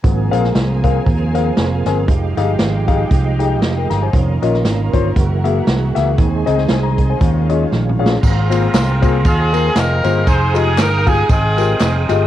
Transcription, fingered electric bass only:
X:1
M:4/4
L:1/8
Q:"Swing" 1/4=117
K:Fm
V:1 name="Fingered electric bass" clef=bass
A,,, B,,, C,,2 E,,2 F,,, G,,, | F,,, G,,, A,,,2 C,,2 F,,, G,,, | F,,, B,,, A,,, G,,, _G,,,2 C,, D,, | E,, D,, C,,2 E,,2 B,,,2 |
A,,,2 C,,2 E,,2 F,,, G,,, | F,,,2 G,,,2 A,,,2 F,,, G,,, |]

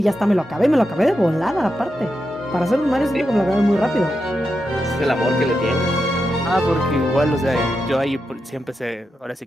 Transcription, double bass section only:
X:1
M:4/4
L:1/8
Q:1/4=128
K:Bbm
V:1 name="Double bass section" clef=bass
B,,,2 B,,,2 B,,,2 B,,,2 | C,,2 C,,2 D,,2 D,,2 | E,,2 E,,2 =E,,,2 E,,,2 | F,,,2 F,,,2 F,,,2 F,,,2 |
B,,, z6 z |]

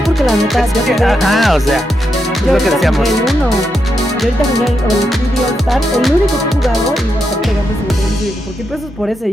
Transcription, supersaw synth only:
X:1
M:4/4
L:1/16
Q:1/4=130
K:G#m
V:1 name="Supersaw synth"
[DGB]2 [DGc] [DGc] [DGB]2 [DGB] [DGc] [DGc]2 [DGB] [DGB] [DGd] z [DGB] z | [EFB]2 [EFc] [EFc] [EFB]2 [EFB] [EFc] [EFc]2 [EFB] [EFB] [EFe] z [EFB] z | [A,CFGc]2 [A,CFGd] [A,CFGd] [A,CFGc]2 [A,CFGc] [A,CFGd] [A,CFGd]2 [A,CFGc] [A,CFGc] [A,CFGe] z [A,CFGc] z | [EGc]2 [EGd] [EGd] [EGc]2 [EGc] [EGd] [EGd]2 [EGc] z [EGc]2 [EGd]2 |
[DGB] z3 [DGB]2 z8 z2 |]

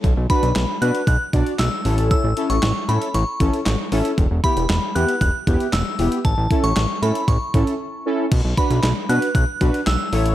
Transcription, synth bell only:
X:1
M:4/4
L:1/16
Q:1/4=116
K:Bm
V:1 name="Synth bell"
z2 b4 f'2 f'4 e'4 | e'3 c'3 b2 c'6 z2 | z2 b4 f'2 f'4 e'4 | a3 c'3 b2 c'6 z2 |
z2 b4 f'2 f'4 e'4 |]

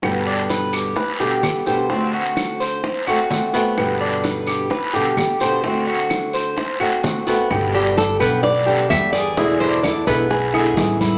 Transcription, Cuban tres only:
X:1
M:4/4
L:1/8
Q:1/4=128
K:G
V:1 name="Cuban tres"
z D B G B G2 c | C F2 c2 F2 B,- | B, D B G B G2 c | C F2 c2 F2 B, |
z D2 B,2 D2 _A | ^G, D2 B,2 ^G2 E |]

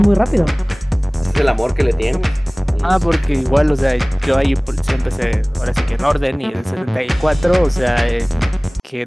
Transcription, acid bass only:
X:1
M:4/4
L:1/16
Q:1/4=136
K:F#m
V:1 name="Acid bass" clef=bass
z E,, F,, E,, F,, F, F,, z E,, F,, E,, F,, F, F,, z E,, | F,, E,, F,, F, F,, z E,, F,, E,, F,, F, F,, z E,, F,, E,, | F,, F, F,, z E,, F,, E,, F,, F, F,, z E,, F,, E,, F,, F, | F,, z E,, F,, E,, F,, F, F,, z E,, A, F,, F,, F, A,, z |
F,, z E,, F,, E,, F,, F, F,, z E,, F,, E,, z F, F,, z |]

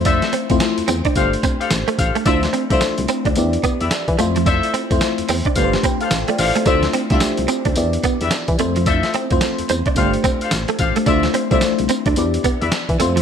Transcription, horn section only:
X:1
M:4/4
L:1/16
Q:"Swing 16ths" 1/4=109
K:Flyd
V:1 name="Horn section"
[FAce]2 z6 [GAcf] z2 [GAcf] z2 [GAcf] z | [Fcde] z2 [Fcde] z6 z [GBde] z4 | [FAce]2 z6 [GAcf] z2 [GAcf] z2 [GAcf] z | [Fcde] z2 [Fcde] z6 z [GBde] z4 |
[FAce]2 z6 [GAcf] z2 [GAcf] z2 [GAcf] z | [Fcde] z2 [Fcde] z6 z [GBde] z4 |]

